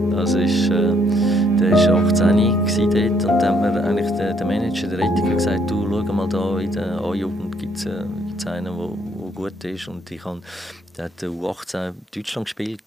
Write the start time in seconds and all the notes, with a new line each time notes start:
Already playing: F2 G#3 G#4 C5
0.26 C4
0.74 G#4
1.22 C4
1.71 F2 D#5
2.23 G#3
2.75 G#4
3.28 C4 F5
3.84 G#4
4.43 C4
5.00 F2 G#3 G#5
5.08 F3
5.15 G#3
5.22 C4
5.29 G#4
5.36 C5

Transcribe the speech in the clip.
Also ist, äh, der war 18 dort und dann hat mir eigentlich der, der Manager der Rettung gesagt, du schau mal da in der A-Jugend gibt es äh, einen, der gut ist und ich habe der hat U18 Deutschland gespielt.